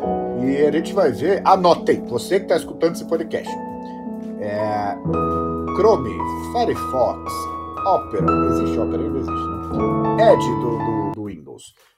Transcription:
0.02 5.12 B1 soft
0.02 4.57 F#4 soft
0.02 4.57 B4 soft
0.02 4.57 D#5 soft
0.02 4.61 F#5 medium
0.62 1.54 A3 soft
1.20 2.11 F#2 soft
1.77 2.68 A3 soft
2.35 3.26 C#4 soft
2.91 3.82 A3 soft
3.46 4.05 B3 soft
3.46 4.60 A5 medium
4.06 4.94 A3 soft
4.59 5.15 C#4 soft
4.59 5.14 B5 medium
5.05 8.18 E2 medium
5.05 8.20 E3 soft
5.09 8.22 B3 soft
5.09 8.24 E4 soft
5.13 8.25 G#4 soft
5.13 5.68 D#6 loud
5.68 6.22 C#6 medium
6.20 6.74 B5 medium
6.75 7.28 D#6 medium
7.26 7.79 C#6 medium
7.77 8.29 D#6 medium
8.19 9.71 E2 medium
8.19 9.71 E3 soft
8.23 9.73 B3 soft
8.23 9.74 E4 soft
8.28 9.76 G#4 soft
8.28 9.29 E6 loud
9.28 9.80 D#6 medium
9.71 11.14 G1 medium
9.71 11.14 E3 soft
9.75 11.14 A3 soft
9.75 11.14 D4 soft
9.79 11.14 A4 soft
9.79 10.06 C#6 medium
10.04 10.31 A5 medium
10.30 10.81 B5 medium
10.80 11.14 A5 medium

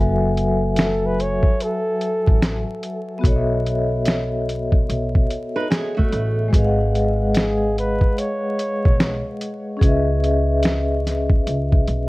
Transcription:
0.00 1.41 F#1 medium
0.00 3.17 F#3 medium
0.00 3.18 F#4 medium
0.00 3.21 A4 medium
0.00 0.19 B4 soft
0.00 3.22 E5 medium
0.00 0.19 F#5 medium
0.00 3.20 G#5 medium
0.37 closed hi-hat medium
0.76 finger snap medium
0.76 snare loud
0.76 closed hi-hat medium
0.80 1.07 A4 medium
1.06 1.23 B4 loud
1.20 1.64 C#5 loud
1.20 closed hi-hat medium
1.43 kick medium
1.60 2.84 A4 medium
1.60 closed hi-hat medium
2.01 closed hi-hat medium
2.27 2.62 A1 medium
2.27 kick medium
2.42 finger snap medium
2.42 snare loud
2.42 closed hi-hat medium
2.83 closed hi-hat medium
3.19 6.46 B3 medium
3.19 6.47 F#4 medium
3.24 4.84 B1 loud
3.24 6.49 A4 medium
3.24 6.50 C#5 medium
3.24 kick loud
3.24 closed hi-hat medium
3.29 3.35 D#5 medium
3.35 6.54 E5 medium
3.66 closed hi-hat medium
4.05 finger snap medium
4.05 snare loud
4.05 closed hi-hat medium
4.49 closed hi-hat medium
4.72 kick medium
4.89 5.24 B1 medium
4.89 closed hi-hat medium
5.15 kick medium
5.30 closed hi-hat medium
5.56 5.70 D#4 medium
5.56 5.70 B4 medium
5.70 5.96 B3 medium
5.70 5.95 G#4 medium
5.70 finger snap medium
5.70 snare loud
5.70 closed hi-hat medium
5.97 6.50 A3 medium
5.97 6.50 F#4 medium
5.97 kick medium
6.12 6.47 A1 medium
6.12 closed hi-hat medium
6.48 9.75 G#3 medium
6.48 9.76 G#4 medium
6.53 7.98 G#1 loud
6.53 9.78 B4 medium
6.53 9.79 D#5 medium
6.53 kick loud
6.53 closed hi-hat medium
6.58 6.64 F5 medium
6.65 9.84 F#5 medium
6.95 closed hi-hat medium
7.34 7.74 G#4 medium
7.34 finger snap medium
7.34 snare loud
7.34 closed hi-hat medium
7.78 8.20 B4 medium
7.78 closed hi-hat medium
8.01 kick medium
8.18 9.41 C#5 medium
8.18 closed hi-hat medium
8.59 closed hi-hat medium
8.85 9.20 B1 medium
8.85 kick loud
9.00 finger snap medium
9.00 snare loud
9.00 closed hi-hat medium
9.41 closed hi-hat medium
9.77 12.08 C#4 medium
9.77 12.08 G#4 medium
9.81 11.42 C#2 medium
9.81 12.08 B4 medium
9.81 12.08 D#5 medium
9.81 kick loud
9.81 closed hi-hat medium
9.87 12.08 E5 medium
10.24 closed hi-hat medium
10.63 finger snap medium
10.63 snare loud
10.63 closed hi-hat medium
11.07 snare soft
11.07 closed hi-hat medium
11.30 kick loud
11.47 11.81 C#2 medium
11.47 closed hi-hat medium
11.72 kick medium
11.88 12.08 B1 medium
11.88 closed hi-hat medium

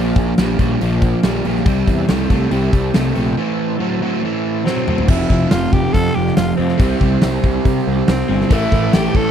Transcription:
0.00 0.11 A#1 medium
0.00 0.34 A#2 medium
0.00 0.35 F3 medium
0.00 1.66 A#3 medium
0.00 1.65 F4 medium
0.00 1.66 D5 medium
0.16 0.32 A#1 medium
0.16 kick medium
0.16 open hi-hat medium
0.38 0.54 A#1 medium
0.38 0.58 A#2 medium
0.38 0.58 G3 medium
0.38 snare loud
0.38 open hi-hat medium
0.59 0.75 A#1 medium
0.59 0.79 A#2 medium
0.59 0.79 G3 medium
0.59 kick medium
0.59 open hi-hat soft
0.81 1.13 A#1 medium
0.81 1.20 A#2 medium
0.81 1.20 F3 medium
0.81 open hi-hat medium
1.02 kick medium
1.02 open hi-hat medium
1.23 1.40 A#1 medium
1.23 1.42 A#2 medium
1.23 1.43 G3 medium
1.23 snare loud
1.23 open hi-hat medium
1.45 1.61 A#1 medium
1.45 1.64 A#2 medium
1.45 1.64 G3 medium
1.45 open hi-hat medium
1.56 snare soft
1.66 1.82 C2 medium
1.66 2.05 C3 medium
1.66 2.05 G3 loud
1.66 3.36 C4 medium
1.66 3.37 G4 medium
1.66 3.37 E5 medium
1.66 kick loud
1.66 open hi-hat medium
1.87 2.04 E2 medium
1.87 kick medium
1.87 open hi-hat medium
2.08 2.26 C2 medium
2.08 2.28 C3 medium
2.08 2.28 A3 medium
2.08 snare loud
2.08 open hi-hat medium
2.29 2.46 C2 medium
2.29 2.49 C3 medium
2.29 2.50 A3 medium
2.29 kick medium
2.29 open hi-hat medium
2.51 2.68 C2 medium
2.51 2.90 C3 medium
2.51 2.90 G3 medium
2.51 open hi-hat medium
2.73 2.89 C2 medium
2.73 kick medium
2.73 open hi-hat medium
2.93 3.11 C2 medium
2.93 3.13 C3 medium
2.93 3.14 A3 medium
2.93 snare loud
2.93 open hi-hat medium
3.14 3.33 A#1 medium
3.14 3.35 C3 medium
3.14 3.35 A3 medium
3.14 open hi-hat medium
3.37 3.76 A2 medium
3.37 3.76 E3 medium
3.37 5.08 C4 medium
3.37 5.08 A4 medium
3.37 5.08 E5 medium
3.78 3.99 A2 medium
3.78 3.99 F#3 loud
4.01 4.21 A2 medium
4.01 4.21 F#3 medium
4.22 4.61 A2 medium
4.22 4.62 E3 medium
4.64 4.85 A2 medium
4.64 4.85 F#3 medium
4.64 5.11 C4 medium
4.64 snare medium
4.77 high tom medium
4.87 5.07 A2 medium
4.87 5.07 F#3 medium
4.87 mid tom medium
4.98 floor tom medium
5.08 5.23 F1 medium
5.08 6.57 F2 loud
5.08 6.58 C3 loud
5.08 6.56 F3 loud
5.08 5.23 A#3 medium
5.08 5.28 E4 medium
5.08 5.23 F#4 medium
5.08 5.24 C#5 medium
5.08 kick loud
5.08 crash loud
5.24 6.79 A3 medium
5.24 6.80 F4 medium
5.24 6.79 C5 medium
5.29 5.44 F1 medium
5.29 5.52 E4 medium
5.29 kick medium
5.51 5.66 F1 medium
5.51 5.74 F4 medium
5.51 snare loud
5.51 open hi-hat medium
5.73 5.87 F1 medium
5.73 5.95 G4 loud
5.73 kick medium
5.93 6.09 F2 loud
5.93 6.16 A4 loud
5.93 kick medium
5.93 open hi-hat medium
6.15 6.30 F1 medium
6.15 6.35 G4 loud
6.27 snare soft
6.36 6.52 F1 loud
6.36 6.56 F4 loud
6.36 snare loud
6.36 open hi-hat medium
6.56 6.73 F2 medium
6.56 6.77 C3 medium
6.56 6.78 F3 medium
6.56 6.98 C4 medium
6.61 6.80 F2 medium
6.69 snare soft
6.78 6.94 C2 medium
6.78 8.28 C3 medium
6.78 8.29 G3 loud
6.78 8.50 G3 medium
6.78 8.50 E4 medium
6.78 8.51 C5 medium
6.78 kick loud
6.78 open hi-hat medium
6.83 8.27 C4 loud
7.01 7.15 C2 medium
7.01 kick medium
7.22 7.38 C2 medium
7.22 snare loud
7.22 open hi-hat medium
7.44 7.58 C2 medium
7.44 kick medium
7.65 7.79 C3 loud
7.65 kick medium
7.65 open hi-hat medium
7.87 8.01 C2 medium
8.08 8.22 C2 loud
8.08 8.54 C4 medium
8.08 snare loud
8.08 open hi-hat medium
8.28 8.43 G1 medium
8.28 8.49 C3 medium
8.28 8.50 G3 medium
8.28 8.49 C4 medium
8.41 snare soft
8.49 8.65 A1 medium
8.49 9.30 A2 medium
8.49 9.30 E3 medium
8.49 9.30 A3 medium
8.49 9.30 A3 loud
8.49 8.95 E4 loud
8.49 9.30 E4 medium
8.49 9.30 C5 medium
8.49 kick loud
8.49 open hi-hat medium
8.49 cowbell loud
8.72 8.86 A1 medium
8.72 kick medium
8.72 cowbell medium
8.93 9.08 A1 medium
8.93 9.17 G4 medium
8.93 snare loud
8.93 open hi-hat medium
8.93 cowbell medium
9.15 9.29 A1 medium
9.15 9.30 A4 loud
9.15 kick medium

